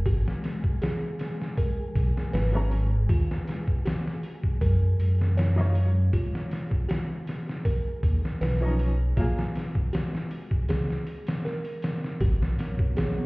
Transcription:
Already playing: G#3 G#4
0.06 G#1 F#4, kick, open hi-hat
0.28 snare
0.44 snare, open hi-hat
0.64 kick
0.82 G#4, snare, open hi-hat
1.19 snare, open hi-hat
1.42 snare
1.57 A#4, kick, open hi-hat
1.95 B1, kick, open hi-hat
2.17 snare
2.33 G#1 B4, snare, open hi-hat
2.52 F#3 B3 C#4
2.57 A#5
2.71 open hi-hat
3.09 D#2 F4, kick, open hi-hat
3.31 snare
3.48 snare, open hi-hat
3.68 kick
3.85 F#4, snare, open hi-hat
4.07 snare
4.23 open hi-hat
4.43 kick
4.61 F#2 A#4, kick, open hi-hat
4.99 F#2, open hi-hat
5.21 snare
5.37 C#5, snare, open hi-hat
5.56 F#3 D#4 F4, snare
5.61 C#5
5.75 open hi-hat
6.13 B1 F4, kick, open hi-hat
6.35 snare
6.51 snare, open hi-hat
6.71 kick
6.89 F#4, snare, open hi-hat
7.27 snare, open hi-hat
7.49 snare
7.65 A#4, kick, open hi-hat
8.03 D#2, kick, open hi-hat
8.25 snare
8.41 B1 B4, snare, open hi-hat
8.61 F3 C#4 D#4
8.65 A#5
8.79 open hi-hat
9.16 A#1 F#3 A#3 F4, kick, open hi-hat
9.21 G#4
9.39 snare
9.55 snare, open hi-hat
9.75 kick
9.93 F#4, snare, open hi-hat
10.15 snare
10.31 open hi-hat
10.51 kick
10.69 C#2 G#4, snare, open hi-hat
10.90 snare
11.07 open hi-hat
11.27 snare, open hi-hat
11.45 A#4, snare
11.65 open hi-hat
11.82 snare, open hi-hat
12.04 snare
12.20 G#1 B3 F#4 A#4 C#5, kick, open hi-hat, impact
12.42 snare
12.59 snare, open hi-hat
12.79 kick
12.97 G#4, snare, open hi-hat

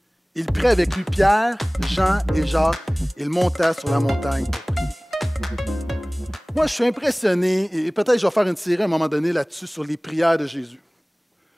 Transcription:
0.48 A#1, kick
0.62 cross-stick, closed hi-hat
0.71 open hi-hat
0.85 A#1, closed hi-hat
0.93 clap
1.07 kick, closed hi-hat
1.16 G#1, open hi-hat
1.30 open hi-hat
1.52 closed hi-hat
1.61 kick, clap, open hi-hat
1.75 A#1, cross-stick, closed hi-hat
1.83 clap
1.97 A#1, kick, cross-stick, closed hi-hat
2.06 open hi-hat
2.20 closed hi-hat
2.29 A#1 C#4 D#4 G#4 A#4 C5, kick
2.42 cross-stick, closed hi-hat
2.51 open hi-hat
2.65 A#1, closed hi-hat
2.74 clap
2.88 kick, closed hi-hat
2.96 G#1, open hi-hat
3.10 closed hi-hat
3.33 open hi-hat
3.41 kick, open hi-hat
3.55 cross-stick, closed hi-hat
3.64 clap
3.78 cross-stick, closed hi-hat
3.86 A#2 C#4 D#4 G#4 A#4 C5, open hi-hat
4.00 closed hi-hat
4.09 C#2 G#3 C#4 D#4 F4 C5 F5, kick
4.23 cross-stick, closed hi-hat
4.32 open hi-hat
4.45 C#2, closed hi-hat
4.54 clap
4.68 kick, closed hi-hat
4.76 G#1 F5, open hi-hat
4.91 open hi-hat
5.13 D#5, closed hi-hat
5.22 kick, clap, open hi-hat
5.36 C#2, cross-stick, closed hi-hat
5.44 clap
5.58 C#2 C#5, kick, cross-stick, closed hi-hat
5.67 G#3 C#4 D#4 F4 C5, open hi-hat
5.81 closed hi-hat
5.89 C#2 G#3 C#4 D#4 F4 C5 C#5, kick
6.03 cross-stick, closed hi-hat
6.12 open hi-hat
6.26 C#2, closed hi-hat
6.34 clap
6.49 kick, closed hi-hat
6.57 G#1 D#5, open hi-hat
6.71 closed hi-hat
6.94 F5, open hi-hat
7.02 kick, open hi-hat
7.16 cross-stick, closed hi-hat
7.25 clap
7.39 G#5, cross-stick, closed hi-hat
7.47 G#1 G#3 C#4 D#4 F4 C5, open hi-hat
7.61 closed hi-hat

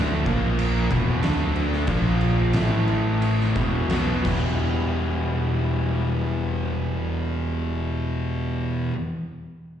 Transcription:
Already playing: D2 D3 A3 D4
0.25 A#1 A#2 F3 A#3, kick, crash
0.59 crash
0.90 E1 E2 B2 E3, kick, crash
1.22 D2 D3 A3 D4, snare, crash
1.56 crash
1.73 snare
1.87 A#1 A#2 F3 A#3, kick, crash
2.21 crash
2.53 A1 A2 E3 A3, snare, crash
2.88 crash
3.22 crash
3.41 snare
3.55 E1 E2 B2 E3, kick, crash
3.89 B1 B2 F#3 B3, snare, crash
4.23 E1 E2 B2 E3 G3 B3, kick, crash
4.28 E3 E4

